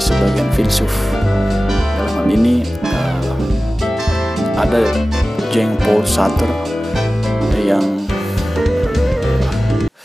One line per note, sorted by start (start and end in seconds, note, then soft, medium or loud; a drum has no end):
0.06 0.61 C2 medium
0.06 0.26 C3 soft
0.06 0.24 F3 medium
0.06 0.26 G3 soft
0.06 0.26 A#3 soft
0.06 0.24 A#3 soft
0.06 0.35 C4 medium
0.06 0.19 E4 medium
0.06 0.27 E4 soft
0.06 0.24 E4 soft
0.06 0.35 G4 medium
0.06 0.24 A4 medium
0.06 0.20 A#4 medium
0.06 0.35 A#4 medium
0.06 0.20 C5 medium
0.06 0.35 E5 loud
0.06 0.19 G5 medium
0.06 kick soft
0.06 open hi-hat soft
0.16 snare soft
0.26 snare soft
0.35 0.54 C3 medium
0.35 0.55 G3 medium
0.35 0.55 A#3 medium
0.35 0.54 A#3 medium
0.35 0.55 E4 medium
0.35 0.54 E4 medium
0.35 0.54 G4 medium
0.35 0.54 D5 medium
0.35 closed hi-hat medium
0.53 0.83 A#3 medium
0.53 0.82 E4 medium
0.53 0.83 G4 medium
0.53 0.83 C5 medium
0.53 kick medium
0.53 ride medium
0.64 1.18 G1 medium
0.64 0.83 C3 soft
0.64 0.84 G3 soft
0.64 0.84 A#3 soft
0.64 0.84 E4 soft
0.83 1.11 G3 medium
0.83 1.11 C4 medium
0.83 1.11 E4 medium
0.83 1.11 A#4 medium
0.93 1.12 C3 medium
0.93 1.12 G3 medium
0.93 1.12 A#3 medium
0.93 1.12 E4 medium
0.93 closed hi-hat medium
1.11 1.21 A3 medium
1.11 1.21 D4 medium
1.11 1.22 D4 medium
1.11 1.21 G4 medium
1.11 1.22 G4 medium
1.11 1.22 A#4 medium
1.11 1.21 D5 medium
1.11 1.22 F5 medium
1.11 open hi-hat soft
1.21 1.76 G1 medium
1.21 1.41 G2 soft
1.21 1.41 F3 soft
1.21 1.41 B3 medium
1.21 1.51 D4 medium
1.21 1.41 D4 medium
1.21 1.50 G4 medium
1.21 1.51 B4 medium
1.21 1.51 E5 medium
1.21 kick soft
1.21 open hi-hat soft
1.50 1.69 G2 medium
1.50 1.69 F3 medium
1.50 1.69 B3 medium
1.50 1.69 D4 medium
1.50 1.80 D4 medium
1.50 1.79 G4 medium
1.50 1.80 B4 medium
1.50 1.79 F5 medium
1.50 closed hi-hat medium
1.67 1.77 A3 medium
1.67 1.78 D4 medium
1.67 2.05 F4 medium
1.67 1.78 G4 medium
1.67 2.05 B4 medium
1.67 1.78 B4 medium
1.67 2.05 D5 medium
1.67 2.05 G5 loud
1.78 2.33 D2 medium
1.78 1.97 G2 soft
1.78 1.98 F3 soft
1.78 1.98 B3 soft
1.78 1.97 C4 medium
1.78 1.98 D4 soft
1.78 1.97 F4 medium
1.78 1.97 A4 medium
1.78 1.97 E5 medium
1.78 kick soft
1.78 open hi-hat soft
1.98 2.34 B3 medium
1.98 2.34 F4 medium
1.98 2.51 G4 medium
1.98 2.51 D5 medium
2.06 2.26 G2 medium
2.06 2.26 F3 medium
2.06 2.26 B3 medium
2.06 2.26 D4 medium
2.06 closed hi-hat soft
2.24 2.34 D3 medium
2.24 2.34 G3 medium
2.24 2.35 C4 medium
2.24 2.35 D4 medium
2.35 2.79 E2 medium
2.35 2.55 E3 soft
2.35 2.55 C4 soft
2.35 2.55 D4 soft
2.35 2.55 G#4 soft
2.35 kick soft
2.35 open hi-hat soft
2.64 2.83 E3 medium
2.64 2.84 C4 medium
2.64 2.84 D4 medium
2.64 2.84 G#4 medium
2.64 closed hi-hat medium
2.81 2.92 D3 medium
2.81 2.92 G3 medium
2.81 2.92 C4 medium
2.81 3.20 E4 medium
2.81 2.93 E4 medium
2.81 3.20 C5 medium
2.81 3.20 D5 medium
2.81 3.20 G#5 medium
2.81 muted upright bass stroke soft
2.92 3.47 C2 medium
2.92 3.12 E3 soft
2.92 3.12 C4 soft
2.92 3.13 D4 soft
2.92 3.13 G#4 soft
2.92 kick soft
2.92 open hi-hat soft
3.22 3.41 E3 medium
3.22 3.41 C4 medium
3.22 3.41 D4 medium
3.22 3.41 G#4 medium
3.22 closed hi-hat soft
3.39 3.49 D3 medium
3.39 3.49 G3 medium
3.39 3.49 C4 medium
3.39 3.49 G4 medium
3.39 open hi-hat soft
3.50 3.77 A1 medium
3.50 3.69 A2 soft
3.50 3.69 G3 medium
3.50 3.70 C4 soft
3.50 3.70 E4 soft
3.50 kick soft
3.50 open hi-hat soft
3.78 4.05 E2 medium
3.78 3.98 A2 medium
3.78 3.98 G3 medium
3.78 3.99 C4 medium
3.78 4.07 C4 medium
3.78 3.99 E4 medium
3.78 4.07 G4 medium
3.78 4.07 A4 medium
3.78 4.07 E5 loud
3.78 closed hi-hat soft
3.96 4.34 G4 medium
3.96 4.34 C5 medium
3.96 4.34 E5 medium
3.96 4.34 A5 loud
3.96 open hi-hat soft
4.07 4.50 E2 medium
4.07 4.27 A2 soft
4.07 4.27 G3 soft
4.07 4.37 A3 medium
4.07 4.28 C4 soft
4.07 4.37 E4 medium
4.07 4.28 E4 soft
4.07 4.36 G4 medium
4.07 4.37 C5 medium
4.07 kick soft
4.07 open hi-hat soft
4.36 4.55 A2 medium
4.36 4.65 D3 medium
4.36 4.65 G3 medium
4.36 4.56 G3 medium
4.36 4.65 C4 medium
4.36 4.64 C4 medium
4.36 4.56 C4 medium
4.36 4.65 E4 medium
4.36 4.56 E4 medium
4.36 4.64 G4 medium
4.36 4.64 A4 medium
4.36 4.64 E5 medium
4.36 closed hi-hat medium
4.54 4.63 C#2 medium
4.54 open hi-hat soft
4.64 5.19 D2 medium
4.64 4.84 D3 soft
4.64 4.84 A3 soft
4.64 4.94 C4 medium
4.64 4.85 C4 medium
4.64 4.93 F#4 medium
4.64 4.85 F#4 soft
4.64 4.94 A4 medium
4.64 4.94 D5 loud
4.64 kick soft
4.64 open hi-hat soft
4.82 4.90 F#4 medium
4.82 4.90 C5 medium
4.82 4.90 D5 medium
4.82 4.90 A5 medium
4.93 5.12 D3 medium
4.93 5.13 A3 medium
4.93 5.02 A3 medium
4.93 5.13 C4 medium
4.93 5.02 D4 medium
4.93 5.02 F#4 medium
4.93 5.13 F#4 medium
4.93 5.02 C5 medium
4.93 closed hi-hat medium
5.11 5.22 G3 medium
5.11 5.22 C4 medium
5.11 5.22 E4 medium
5.11 5.18 F#4 medium
5.11 5.22 B4 medium
5.11 5.18 C5 medium
5.11 5.18 D5 medium
5.11 5.19 A5 medium
5.11 open hi-hat soft
5.21 5.76 A2 medium
5.21 5.40 D3 soft
5.21 5.39 F#3 medium
5.21 5.41 A3 soft
5.21 5.41 C4 soft
5.21 5.39 C4 medium
5.21 5.40 D4 medium
5.21 5.41 F#4 soft
5.21 5.39 A4 medium
5.21 kick soft
5.21 open hi-hat soft
5.38 5.77 A3 medium
5.38 5.77 D4 medium
5.38 5.77 F#4 medium
5.38 5.77 B4 medium
5.38 snare medium
5.38 ride medium
5.50 5.69 D3 medium
5.50 5.70 A3 medium
5.50 5.70 C4 medium
5.50 5.70 F#4 medium
5.79 6.06 G2 medium
5.79 5.98 G2 soft
5.79 5.98 F3 soft
5.79 6.06 G3 medium
5.79 5.99 B3 soft
5.79 6.06 D4 medium
5.79 5.99 D4 medium
5.79 5.91 F4 medium
5.79 6.06 F4 medium
5.79 5.91 B4 medium
5.79 6.06 C5 medium
5.79 5.91 D5 medium
5.79 5.91 G5 medium
5.79 kick soft
5.79 open hi-hat soft
6.07 6.34 D#2 medium
6.07 6.27 G2 medium
6.07 6.27 F3 medium
6.07 6.27 B3 medium
6.07 6.36 B3 medium
6.07 6.28 D4 medium
6.07 6.38 F4 medium
6.07 6.38 G4 medium
6.07 6.36 D5 medium
6.07 closed hi-hat medium
6.26 6.63 B3 medium
6.26 6.64 D4 medium
6.26 6.64 E4 medium
6.26 6.64 G#4 medium
6.26 open hi-hat soft
6.36 6.91 E2 medium
6.36 6.55 E3 soft
6.36 6.56 B3 soft
6.36 6.64 B3 medium
6.36 6.56 D4 soft
6.36 6.64 E4 medium
6.36 6.64 G#4 medium
6.36 6.56 G#4 soft
6.36 6.64 D5 medium
6.36 kick soft
6.36 open hi-hat soft
6.65 6.84 E3 medium
6.65 6.94 G#3 medium
6.65 6.85 B3 medium
6.65 6.85 D4 medium
6.65 6.95 D4 medium
6.65 6.94 E4 medium
6.65 6.85 G#4 medium
6.65 6.94 B4 medium
6.65 closed hi-hat medium
6.83 open hi-hat soft
6.93 7.48 A1 medium
6.93 7.13 A2 soft
6.93 7.13 G3 soft
6.93 7.21 A3 medium
6.93 7.14 C4 medium
6.93 7.06 E4 medium
6.93 7.21 E4 medium
6.93 7.14 E4 soft
6.93 7.21 G4 medium
6.93 7.06 A4 medium
6.93 7.21 B4 medium
6.93 7.06 C5 medium
6.93 7.06 G5 medium
6.93 kick soft
6.93 open hi-hat soft
7.23 7.42 A2 medium
7.23 7.42 G3 medium
7.23 7.50 A3 medium
7.23 7.42 C4 medium
7.23 7.50 E4 medium
7.23 7.42 E4 medium
7.23 7.50 G4 medium
7.23 7.50 C5 medium
7.23 closed hi-hat soft
7.40 7.78 E3 medium
7.40 7.78 A3 medium
7.40 7.78 D4 medium
7.40 7.78 F#4 medium
7.40 open hi-hat soft
7.51 7.95 A3 medium
7.51 7.95 E4 medium
7.51 7.95 F#4 medium
7.51 7.95 C5 medium
7.51 kick medium
7.51 open hi-hat soft
7.51 crash medium
7.81 closed hi-hat medium
7.98 open hi-hat soft
8.08 8.36 G2 medium
8.08 8.28 G2 soft
8.08 8.52 F3 medium
8.08 8.28 F3 medium
8.08 8.52 B3 medium
8.08 8.28 B3 medium
8.08 8.51 D4 medium
8.08 8.29 D4 soft
8.08 8.51 G4 medium
8.08 kick soft
8.08 ride medium
8.37 8.65 E2 medium
8.37 8.56 G2 medium
8.37 8.56 F3 medium
8.37 8.56 B3 medium
8.37 8.57 D4 medium
8.37 kick soft
8.37 hi-hat pedal medium
8.37 ride medium
8.55 8.93 A3 medium
8.55 8.93 D4 medium
8.55 8.93 G4 medium
8.55 8.70 A#4 medium
8.55 8.93 B4 medium
8.55 ride soft
8.65 8.93 F2 medium
8.65 8.85 G2 soft
8.65 8.85 F3 soft
8.65 8.86 B3 soft
8.65 8.86 D4 soft
8.65 8.88 B4 medium
8.65 kick soft
8.65 ride medium
8.83 9.00 A4 medium
8.83 kick soft
8.83 ride soft
8.94 9.03 D2 medium
8.94 9.13 G2 medium
8.94 9.14 F3 medium
8.94 9.14 B3 medium
8.94 9.14 D4 medium
8.94 kick soft
8.94 hi-hat pedal medium
8.94 ride medium
8.98 9.09 B4 medium
9.03 9.12 B1 medium
9.03 9.19 C5 medium
9.12 9.22 G1 medium
9.12 kick medium
9.12 ride soft
9.17 9.44 A#4 medium
9.22 9.50 C2 medium
9.22 9.42 C3 soft
9.22 9.35 E3 medium
9.22 9.42 G3 soft
9.22 9.35 A#3 medium
9.22 9.42 A#3 soft
9.22 9.35 C4 medium
9.22 9.43 E4 medium
9.22 9.35 G4 medium
9.22 kick soft
9.22 ride medium
9.40 snare soft
9.51 9.79 A1 medium
9.51 9.71 C3 medium
9.51 9.71 G3 medium
9.51 9.71 A#3 medium
9.51 9.71 E4 medium
9.51 kick soft
9.51 hi-hat pedal medium
9.51 ride medium
9.70 9.88 E3 medium
9.70 9.88 A3 medium
9.70 9.88 D4 medium
9.70 9.88 G4 medium
9.70 ride soft
9.80 9.88 A#1 medium
9.80 9.88 C3 soft
9.80 9.88 G3 medium
9.80 9.88 A#3 medium
9.80 9.88 E4 soft
9.80 kick soft
9.80 ride medium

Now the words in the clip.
sebagian filsuf. Dalam hal ini uh, ada Jean Paul Sartre yang uh,